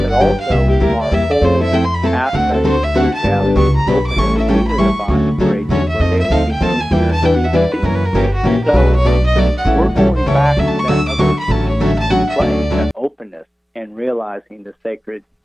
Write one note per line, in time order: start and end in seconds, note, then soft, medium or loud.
0.00 0.32 G1 loud
0.09 0.23 F#5 medium
0.20 0.30 D3 medium
0.20 0.30 F#3 medium
0.20 0.31 B3 loud
0.20 0.31 D4 medium
0.20 0.31 G4 loud
0.20 0.39 G5 medium
0.40 0.53 F5 medium
0.50 0.74 C2 medium
0.50 0.68 C3 medium
0.50 0.68 G3 medium
0.50 0.68 A#3 medium
0.50 0.68 E4 medium
0.50 0.67 G4 medium
0.50 0.69 E5 medium
0.68 0.79 A#3 soft
0.68 0.80 E4 medium
0.68 0.80 G4 medium
0.68 0.85 G4 soft
0.80 1.07 D2 medium
0.80 0.91 C3 medium
0.80 0.91 G3 medium
0.80 0.91 A#3 medium
0.80 0.92 E4 medium
0.80 0.92 G4 medium
0.80 1.00 A#4 medium
1.01 1.16 D5 medium
1.11 1.37 E2 medium
1.11 1.22 C3 medium
1.11 1.22 G3 medium
1.11 1.22 A#3 loud
1.11 1.22 E4 loud
1.11 1.22 G4 loud
1.11 1.33 E5 medium
1.31 1.46 D5 medium
1.41 2.15 F2 medium
1.41 1.59 F3 medium
1.41 1.59 A3 medium
1.41 1.59 C4 medium
1.41 1.60 E4 medium
1.41 1.58 A4 medium
1.41 1.61 C5 medium
1.60 1.72 C4 soft
1.60 1.72 E4 soft
1.60 1.72 A4 medium
1.60 1.76 E5 loud
1.72 1.83 F3 medium
1.72 1.83 A3 medium
1.72 1.83 C4 medium
1.72 1.84 E4 loud
1.72 1.84 A4 loud
1.72 1.86 G5 medium
1.85 1.96 C6 medium
1.95 2.08 B5 medium
2.02 2.13 F3 medium
2.02 2.14 A3 medium
2.02 2.14 C4 medium
2.02 2.14 E4 loud
2.02 2.14 A4 loud
2.02 2.22 A5 medium
2.23 2.37 F5 medium
2.33 3.06 D2 medium
2.33 2.51 D3 medium
2.33 2.51 A3 medium
2.33 2.51 C4 medium
2.33 2.51 F#4 medium
2.33 2.50 A4 medium
2.33 2.52 F#5 medium
2.51 2.63 C4 soft
2.51 2.64 F#4 soft
2.51 2.63 A4 medium
2.51 2.67 A4 soft
2.63 2.74 D3 medium
2.63 2.75 A3 medium
2.63 2.75 C4 medium
2.63 2.75 F#4 medium
2.63 2.75 A4 loud
2.63 2.85 C5 medium
2.84 2.98 E5 medium
2.94 3.05 D3 medium
2.94 3.05 A3 medium
2.94 3.05 C4 medium
2.94 3.06 F#4 loud
2.94 3.06 A4 loud
2.94 3.13 F#5 medium
3.14 3.42 A5 loud
3.24 3.49 G1 loud
3.24 3.42 D3 medium
3.24 3.43 F#3 medium
3.24 3.43 B3 medium
3.24 3.43 D4 medium
3.24 3.42 G4 medium
3.43 3.55 B3 soft
3.43 3.55 D4 medium
3.43 3.55 G4 medium
3.56 3.81 C#2 loud
3.56 3.66 D3 medium
3.56 3.66 F#3 medium
3.56 3.67 B3 loud
3.56 3.67 D4 medium
3.56 3.67 G4 medium
3.56 3.73 C#6 medium
3.76 3.89 A#5 medium
3.86 4.12 B1 medium
3.86 3.97 D3 medium
3.86 3.98 F#3 medium
3.86 3.98 B3 medium
3.86 3.98 D4 loud
3.86 3.98 G4 loud
3.86 4.05 B5 medium
4.07 4.20 D6 loud
4.16 4.90 A1 medium
4.16 4.34 E3 medium
4.16 4.35 G3 medium
4.16 4.35 C#4 medium
4.16 4.35 E4 medium
4.16 4.35 A4 medium
4.16 4.36 C#6 medium
4.36 4.48 C#4 soft
4.36 4.48 E4 medium
4.36 4.47 A4 medium
4.36 4.51 E5 medium
4.49 4.59 E3 medium
4.49 4.59 G3 medium
4.49 4.59 C#4 loud
4.49 4.59 E4 loud
4.49 4.59 A4 medium
4.49 4.66 G5 medium
4.67 4.80 B5 loud
4.79 4.89 E3 medium
4.79 4.89 G3 loud
4.79 4.89 C#4 loud
4.79 4.89 E4 loud
4.79 4.90 A4 loud
4.79 5.03 C#6 medium
5.08 5.33 D2 loud
5.08 5.28 D3 medium
5.08 5.28 F#3 medium
5.08 5.28 A3 medium
5.08 5.29 C#4 medium
5.08 5.29 F#4 medium
5.08 5.29 A4 medium
5.38 5.64 D2 medium
5.38 5.50 D3 medium
5.38 5.50 F#3 medium
5.38 5.50 A3 medium
5.38 5.50 C#4 medium
5.38 5.51 F#4 medium
5.38 5.51 A4 medium
5.69 5.95 E2 medium
5.69 5.80 D3 medium
5.69 5.80 F#3 medium
5.69 5.81 A3 loud
5.69 5.81 C#4 medium
5.69 5.81 F#4 medium
5.69 5.81 A4 medium
5.69 5.88 C#5 medium
5.88 6.02 E5 loud
6.00 6.24 F2 loud
6.00 6.20 F3 medium
6.00 6.20 C4 medium
6.00 6.20 D#4 medium
6.00 6.20 A4 medium
6.00 6.18 D#5 medium
6.19 6.33 E5 medium
6.30 6.56 D2 medium
6.30 6.41 F3 medium
6.30 6.41 C4 medium
6.30 6.42 D#4 medium
6.30 6.42 A4 loud
6.30 6.49 F5 medium
6.51 6.64 G5 medium
6.60 6.87 D#2 medium
6.60 6.71 F3 medium
6.60 6.72 C4 loud
6.60 6.72 D#4 loud
6.60 6.72 A4 loud
6.60 6.82 A5 loud
6.81 6.94 G#5 medium
6.91 7.64 E2 loud
6.91 7.11 E3 medium
6.91 7.11 G3 medium
6.91 7.11 D4 medium
6.91 7.11 E4 medium
6.91 7.12 B4 medium
6.91 7.10 G5 medium
7.11 7.26 A5 loud
7.22 7.33 E3 medium
7.22 7.33 G3 medium
7.22 7.33 D4 loud
7.22 7.33 E4 loud
7.22 7.33 B4 loud
7.22 7.36 G5 medium
7.35 7.46 F#5 medium
7.45 7.57 E5 medium
7.53 7.63 E3 medium
7.53 7.63 G3 medium
7.53 7.64 D4 medium
7.53 7.64 E4 loud
7.53 7.64 B4 loud
7.53 7.73 D5 medium
7.72 7.87 B4 medium
7.83 8.07 F#2 loud
7.83 8.03 C#3 medium
7.83 8.03 E3 medium
7.83 8.03 F#3 medium
7.83 8.03 A#3 medium
7.83 8.03 C#4 medium
7.83 8.03 E4 medium
7.83 8.03 F#4 medium
7.83 8.03 A#4 medium
7.83 7.96 A#4 medium
7.95 8.07 B4 medium
8.05 8.17 A#4 medium
8.13 8.39 G1 medium
8.13 8.25 C#3 medium
8.13 8.25 E3 medium
8.13 8.24 F#3 medium
8.13 8.25 A#3 medium
8.13 8.25 C#4 loud
8.13 8.25 E4 medium
8.13 8.25 F#4 medium
8.13 8.33 G4 medium
8.13 8.25 A#4 loud
8.33 8.48 F#4 medium
8.43 8.69 A#1 medium
8.43 8.54 C#3 medium
8.43 8.55 E3 medium
8.43 8.55 F#3 medium
8.43 8.55 A#3 loud
8.43 8.55 C#4 medium
8.43 8.55 E4 medium
8.43 8.55 F#4 loud
8.43 8.63 G4 medium
8.43 8.56 A#4 medium
8.64 8.78 A#4 medium
8.74 9.47 B1 loud
8.74 8.94 B2 medium
8.74 8.94 F#3 medium
8.74 8.94 A3 medium
8.74 8.94 D4 medium
8.74 8.94 F#4 medium
8.74 8.95 B4 medium
8.74 8.94 B4 medium
8.95 9.08 C#5 medium
9.05 9.15 B2 medium
9.05 9.16 F#3 medium
9.05 9.16 A3 medium
9.05 9.16 D4 loud
9.05 9.16 F#4 loud
9.05 9.16 B4 loud
9.05 9.24 D5 medium
9.26 9.40 D#5 loud
9.35 9.46 B2 medium
9.35 9.46 F#3 loud
9.35 9.46 A3 loud
9.35 9.47 D4 loud
9.35 9.47 F#4 loud
9.35 9.46 B4 medium
9.35 9.55 D5 medium
9.57 9.64 F#5 medium
9.65 9.90 A1 medium
9.65 9.85 E3 medium
9.65 9.85 G3 medium
9.65 9.86 C#4 medium
9.65 9.86 E4 medium
9.65 9.86 A4 medium
9.95 10.22 B1 medium
9.95 10.07 E3 loud
9.95 10.07 G3 medium
9.95 10.07 C#4 medium
9.95 10.07 E4 medium
9.95 10.08 A4 loud
10.16 10.29 C5 medium
10.26 10.52 C#2 medium
10.26 10.37 E3 loud
10.26 10.37 G3 medium
10.26 10.38 C#4 medium
10.26 10.38 E4 loud
10.26 10.38 A4 loud
10.26 10.47 C#5 medium
10.46 10.60 D5 medium
10.57 11.30 D2 loud
10.57 10.77 D3 medium
10.57 10.77 F#3 medium
10.57 10.77 A3 medium
10.57 10.77 C#4 medium
10.57 10.77 F#4 medium
10.57 10.77 A4 medium
10.57 10.70 E5 medium
10.68 10.81 A5 medium
10.79 10.90 C#6 medium
10.88 10.99 D3 medium
10.88 10.99 F#3 loud
10.88 10.99 A3 medium
10.88 10.99 C#4 loud
10.88 10.99 F#4 medium
10.88 10.99 A4 loud
10.88 11.06 E6 loud
11.08 11.21 D6 medium
11.18 11.29 D3 loud
11.18 11.29 F#3 medium
11.18 11.30 A3 loud
11.18 11.30 C#4 loud
11.18 11.30 F#4 loud
11.18 11.30 A4 loud
11.18 11.37 C#6 medium
11.39 11.53 B5 medium
11.48 12.22 A1 loud
11.48 11.69 D3 medium
11.48 11.69 F#3 medium
11.48 11.69 A3 medium
11.48 11.69 C#4 medium
11.48 11.69 F#4 medium
11.48 11.69 A4 medium
11.48 11.68 A5 medium
11.69 11.83 C#5 medium
11.80 11.90 D3 medium
11.80 11.91 F#3 loud
11.80 11.91 A3 loud
11.80 11.91 C#4 loud
11.80 11.91 F#4 loud
11.80 11.91 A4 loud
11.80 11.98 E5 medium
11.99 12.12 A5 loud
12.10 12.21 D3 loud
12.10 12.21 F#3 medium
12.10 12.21 A3 medium
12.10 12.21 C#4 loud
12.10 12.21 F#4 loud
12.10 12.21 A4 loud
12.10 12.28 F#5 loud
12.29 12.43 E5 medium
12.40 12.91 D2 loud
12.40 12.60 D3 medium
12.40 12.60 F#3 medium
12.40 12.60 A3 medium
12.40 12.61 C#4 medium
12.40 12.61 F#4 medium
12.40 12.60 A4 medium
12.40 12.90 D5 medium
12.70 12.81 D3 medium
12.70 12.82 F#3 medium
12.70 12.82 A3 medium
12.70 12.82 C#4 medium
12.70 12.82 F#4 medium
12.70 12.82 A4 medium